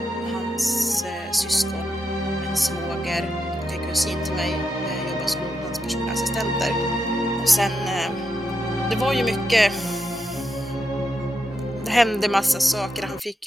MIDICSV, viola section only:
0, 0, Header, 1, 2, 480
1, 0, Start_track
1, 0, Key_signature, -4, "minor"
1, 0, Tempo, 1086957
1, 632, Time_signature, 4, 2, 24, 8
1, 2076, Tempo, 1169591
1, 2556, Tempo, 1121495
1, 4476, Tempo, 1156069
1, 5654, End_track
2, 0, Start_track
2, 0, Title_t, "Viola section"
2, 0, Program_c, 0, 48
2, 0, Note_on_c, 0, 56, 36
2, 0, Note_on_c, 0, 60, 33
2, 616, Note_off_c, 0, 56, 0
2, 616, Note_off_c, 0, 60, 0
2, 629, Note_on_c, 0, 60, 43
2, 630, Note_on_c, 0, 55, 43
2, 1574, Note_off_c, 0, 60, 0
2, 1589, Note_off_c, 0, 55, 0
2, 1594, Note_on_c, 0, 55, 51
2, 1596, Note_on_c, 0, 60, 49
2, 2540, Note_off_c, 0, 55, 0
2, 2541, Note_off_c, 0, 60, 0
2, 2557, Note_on_c, 0, 53, 52
2, 2559, Note_on_c, 0, 61, 50
2, 3491, Note_off_c, 0, 53, 0
2, 3492, Note_off_c, 0, 61, 0
2, 3508, Note_on_c, 0, 53, 48
2, 3508, Note_on_c, 0, 61, 46
2, 4459, Note_off_c, 0, 53, 0
2, 4459, Note_off_c, 0, 61, 0
2, 4479, Note_on_c, 0, 53, 37
2, 4481, Note_on_c, 0, 56, 36
2, 4945, Note_off_c, 0, 53, 0
2, 4946, Note_off_c, 0, 56, 0
2, 4954, Note_on_c, 0, 53, 38
2, 4954, Note_on_c, 0, 56, 37
2, 5428, Note_off_c, 0, 53, 0
2, 5428, Note_off_c, 0, 56, 0
2, 5436, Note_on_c, 0, 52, 40
2, 5437, Note_on_c, 0, 60, 39
2, 5654, Note_off_c, 0, 52, 0
2, 5654, Note_off_c, 0, 60, 0
2, 5654, End_track
0, 0, End_of_file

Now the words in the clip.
hans eh, syskon, en svåger och en kusin till mig eh, jobbade som hans personliga assistenter. Och sen, eh, det var ju mycket mm, det hände massa saker. Han fick